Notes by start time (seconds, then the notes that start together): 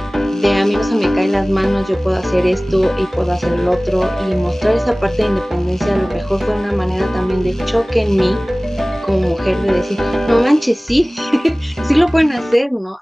Already playing: G4
0.14 G1 D4 G4 B4, high conga, high timbale, long guiro
0.44 G1 D4 G4 B4, high conga, high timbale, long guiro
0.74 G1 D4 G4 B4, high conga, high timbale, long guiro
1.04 G1 D4 G4 B4, high conga, high timbale, long guiro
1.34 G1 D5, cowbell, high conga, long guiro
1.63 D4 G4 B4, cowbell, high conga, short guiro
1.79 short guiro
1.93 D2 B4, cowbell, long guiro
2.09 high conga
2.23 B1 D4 G4 A4 B4, cowbell, high conga, short guiro
2.38 high conga, short guiro
2.53 G1 G4, cowbell, long guiro
2.68 high conga, low conga
2.83 D4 G4 B4, cowbell, high conga, short guiro
2.98 short guiro
3.13 D2 B4, cowbell, long guiro
3.28 high conga
3.42 B1 D4 G4 B4, cowbell, high conga, low conga, low timbale, short guiro
3.57 A4, short guiro
3.72 G1 B4, cowbell, high conga, long guiro
3.87 D5
4.01 D4 G4 B4 E5, cowbell, high conga, short guiro
4.16 D5, short guiro
4.31 D2 D5, cowbell, long guiro
4.46 B4, high conga
4.61 B1 D4 G4 B4 D5, cowbell, high conga, low timbale, short guiro
4.76 D5, short guiro
4.91 G1, cowbell, high conga, long guiro
5.06 B4, low conga
5.21 D4 G4 B4, cowbell, high conga, short guiro
5.36 B4, short guiro
5.51 D2, cowbell, high timbale, long guiro
5.66 high conga
5.81 B1 D4 G4 D5, cowbell, high conga, low conga, low timbale, short guiro
5.95 high conga, low timbale, short guiro
6.11 G1 D5, cowbell, high conga, long guiro
6.40 D4 G4 B4, cowbell, high conga, short guiro
6.56 short guiro
6.69 D2 B4, cowbell, long guiro
6.85 high conga
6.99 B1 D4 G4 A4 B4, cowbell, high conga, low timbale, short guiro
7.15 high conga, short guiro
7.29 G1 G4, cowbell, high conga, long guiro
7.44 high conga, low conga
7.59 D4 G4 B4 D5, cowbell, high conga, short guiro
7.75 short guiro
7.88 D2 B4, cowbell, long guiro
8.04 high conga
8.19 B1 D4 G4 B4, cowbell, high conga, low conga, low timbale, short guiro
8.33 A4, short guiro
8.48 G1 B4, cowbell, high conga, long guiro
8.63 D5, high conga
8.78 D4 G4 D5 E5, cowbell, high conga, short guiro
8.93 D5, short guiro
9.08 D2 D5, cowbell, long guiro
9.23 B4, high conga
9.38 B1 D4 G4 B4, cowbell, high conga, short guiro
9.53 A4, high conga, short guiro
9.68 G1 D4 G4 B4 D5, high conga, high timbale, long guiro
9.98 G1 D4 G4 B4 D5, high conga, high timbale, long guiro
10.13 G1 D4 G4 B4 D5, high conga, high timbale, long guiro
10.28 G1 D4 G4 B4 D5, high conga, high timbale, long guiro
10.88 G1, high timbale, long guiro
11.03 high conga
11.18 D4 G4 B4, high conga, high timbale, short guiro
11.33 high timbale, short guiro
11.48 D2, high timbale, long guiro
11.77 D2 D4 G4 B4, high conga, high timbale, low timbale, short guiro
11.92 high timbale, short guiro
12.07 D2, high timbale, long guiro
12.22 high conga
12.37 D4 F#4 A4, high conga, high timbale, short guiro
12.52 short guiro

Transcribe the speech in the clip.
de a mí no se me caen las manos, yo puedo hacer esto y puedo hacer el otro, y mostrar esa parte de independencia a lo mejor fue una manera también de choque en mí como mujer de decir, no manches, sí, sí lo pueden hacer, ¿no?